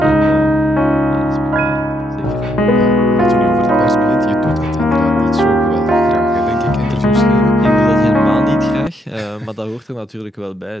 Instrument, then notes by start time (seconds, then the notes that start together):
grand piano
0.02 C#2 D#4
0.76 C#4 F4
1.53 D#5 B5 F6 G#6
1.58 D#7
2.24 B1
2.58 G#3
2.68 B3
2.98 F#4
3.19 F4
3.69 D#4 C#5 B5
4.44 D#2
4.79 A#3
4.91 C#4
5.16 F4
5.39 G4
5.89 F4 D#5 A#5
6.67 C#2
7.04 G#3
7.15 A#3
7.42 F4
7.65 D#4
8.15 C#4 D#5 C6